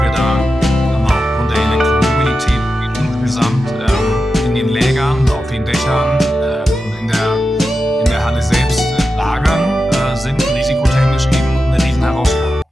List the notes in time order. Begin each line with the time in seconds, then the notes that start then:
Already playing: C2 C3 E4 G4 C5 E5
0.16 B1 E3 G3 C4 E4, ride
0.39 C4 E4
0.61 C2 E3 G3 C4 E4, snare, ride
0.85 C4 E4
1.07 D2 D3 F#4 A4 D5, kick, ride
1.54 D3 A3 D4 F#4 A4 E5, ride
1.80 D5 F#5
2.01 D3 A3 D4 F#4 A4 E5, snare, ride
2.24 D4 F#4 D5 F#5
2.48 A1 A2, kick, ride
2.95 B2, ride
3.42 A2, snare, ride
3.63 F#4 A4 D5
3.86 G1 G2 F#4 G4 A4 B4 D5, kick, closed hi-hat
3.90 D5
4.08 G4
4.15 B4
4.34 B1 B2, snare, closed hi-hat
4.81 C2 C3 G4, snare, closed hi-hat
5.25 D2 D3 F#4 A4 D5, kick, closed hi-hat
5.73 D3 A3 D4 F#4 B4 D5, snare, closed hi-hat
5.96 D4 F#4
6.01 A4
6.19 D3 A3 D4 F#4, snare, closed hi-hat
6.66 A1 A2 B4, kick, closed hi-hat
7.13 D3 A3 D4 F#4 A4, snare, closed hi-hat
7.59 D3 A3 D4 F#4 D5, snare, closed hi-hat
8.04 D2 D3 F#4 A4 D5 F#5, kick, closed hi-hat
8.52 B1 D3 A3 D4 F#4 A5, snare, closed hi-hat
8.69 E5
8.78 F#5
8.99 A1 D3 A3 D4 F#4, snare, closed hi-hat
9.22 D4 F#4
9.44 G1 G2 F#4 G4 A4 B4 D5, kick, closed hi-hat
9.48 D5
9.65 G4
9.71 B4
9.92 A2 E5, snare, closed hi-hat
10.39 B2 D5, snare, closed hi-hat
10.84 C2 C3 G4 B4 C5 E5, kick, closed hi-hat
11.06 C5
11.31 E3 G3 C4 E4 E5, snare, closed hi-hat
11.55 C4 E4
11.78 E3 G3 C4 E4, snare, closed hi-hat
12.01 C4 E4
12.25 D2 D3 F#4 G4 A4 D5 E5, kick, closed hi-hat
12.45 F#4
12.52 D5